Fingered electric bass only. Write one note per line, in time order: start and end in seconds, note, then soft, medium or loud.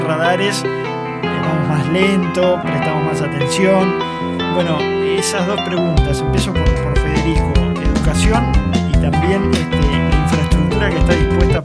5.98 6.13 C2 medium
6.27 6.42 C2 medium
6.56 6.76 E2 loud
6.76 6.91 C2 loud
7.06 7.29 C2 medium
7.35 7.51 E2 medium
7.55 7.71 F2 medium
7.85 8.08 D2 medium
8.14 8.30 F2 medium
8.34 8.57 C2 loud
8.64 8.87 F2 medium
8.93 9.09 E2 loud
9.14 9.29 E2 medium
9.43 9.59 E2 medium
9.73 9.81 E2 medium
9.92 10.08 E2 loud
10.23 10.45 E2 medium
10.52 10.67 F2 loud
10.72 10.87 C2 medium
11.01 11.24 E2 medium
11.30 11.46 F2 medium
11.50 11.58 C2 loud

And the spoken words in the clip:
radares, eh, vamos más lento, prestamos más atención. Bueno, esas dos preguntas, empiezo por, por Federico, educación y también este, la infraestructura que está dispuesta